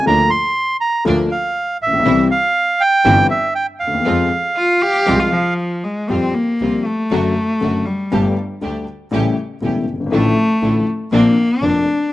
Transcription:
0.06 upright piano D2 D3 F3 A#3 F4, double bass D2, string section F3 A#3 D4, bandoneon A#5
0.30 bandoneon C6
0.81 bandoneon A#5
1.05 upright piano D2 D3 F3 A#3 F4, double bass D2, string section F3 A#3 D4
1.31 bandoneon F5
1.81 double bass A#1, bandoneon E5
1.87 upright piano A1
1.93 upright piano A#1
2.00 upright piano B1
2.05 double bass C2, upright piano C2 C3 E3 G3 C4 G4, string section G3 C4 E4
2.31 bandoneon F5
2.80 bandoneon G5
3.04 upright piano G1 G2 E3 G3 C4 G4, double bass G1, string section G3 C4 E4
3.30 bandoneon E5
3.55 bandoneon G5
3.80 double bass D#2, bandoneon F5
3.87 upright piano D2
3.94 upright piano D#2
4.00 upright piano E2
4.05 double bass F2, upright piano F2 F3 G#3 C4 G#4, string section G#3 C4 F4
4.56 cello F4
4.81 cello G4
5.06 upright piano C2 C3 F3 G#3 C4 G#4, double bass C2, string section G#3 C4 F4
5.20 cello F4
5.32 cello F3
5.83 cello G#3
6.09 double bass F2, upright piano F2 F3 G3 C4 G4, string section G3 C4 F4, cello C4
6.34 cello A#3
6.60 double bass C2, upright piano C2 C3 F3 G3 C4 G4, string section G3 C4 F4
6.85 cello A3
7.11 double bass F#1, upright piano F#2 D3 F#3 A3 F#4, string section A3 D4 F#4
7.61 double bass F#1, upright piano F#2 D3 F#3 A3 F#4, string section A3 D4 F#4
7.86 cello G3
8.11 upright piano G1 G2 D3 G3 A3 G4, double bass G1, string section A3 D4 G4
8.61 upright piano D2 D3 G3 A3 G4, double bass D2, string section A3 D4 G4
9.11 double bass A1, upright piano A1 A2 C#3 G3 A3 E4, string section A3 C#4 G4
9.61 double bass E1, upright piano E1 E2 C#3 G3 A3 E4, string section A3 C#4 G4
9.87 double bass G1
9.93 upright piano F#1
10.00 upright piano G1
10.06 upright piano G#1
10.12 upright piano A1 A2 D3 F3 A3 E4, double bass A1, string section F3 D4 E4, cello A3
10.62 double bass A1, upright piano A1 A2 D3 F3 A3 E4, string section F3 D4 E4
11.11 double bass A#1, upright piano A#1 A#2 C3 F3 A#3 D4, string section A#3 C4 D4, cello A#3
11.61 double bass F1, upright piano F1 F2 C3 F3 A#3 D4, string section A#3 C4 D4, cello D4

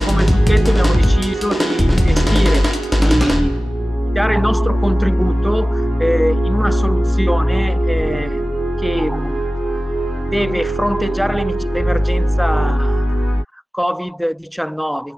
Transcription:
Already playing: analog synth pad B3 D#4 F#4 G#4
0.00 snare, closed hi-hat
0.09 detuned saw bass G#1, closed hi-hat
0.19 snare
0.28 kick, closed hi-hat
0.47 kick, closed hi-hat
0.57 closed hi-hat
0.66 snare, closed hi-hat
0.76 detuned saw bass G#1, snare
0.84 snare, closed hi-hat
0.94 kick
1.03 detuned saw bass F#1, kick, closed hi-hat
1.22 closed hi-hat
1.41 closed hi-hat
1.51 snare
1.60 snare, closed hi-hat
1.70 snare
1.79 detuned saw bass D#1, kick, closed hi-hat
1.89 snare
1.98 kick, closed hi-hat
2.08 snare
2.17 snare, closed hi-hat
2.27 detuned saw bass G#1, snare, closed hi-hat
2.36 snare, closed hi-hat
2.46 snare, closed hi-hat
2.54 detuned saw bass F#1, snare, closed hi-hat
2.64 snare, closed hi-hat
2.73 closed hi-hat
2.83 closed hi-hat
2.92 detuned saw bass G#1, snare, closed hi-hat
3.02 snare, closed hi-hat
3.11 detuned saw bass B1, snare, closed hi-hat
3.21 snare, closed hi-hat
3.30 detuned saw bass D#1, snare, closed hi-hat
3.49 detuned saw bass A#1, analog synth pad A#3 C#4 F4 G#4
8.01 detuned saw bass F1, analog synth pad C4 D#4
11.79 detuned saw bass G#1, analog synth pad B3 F#4

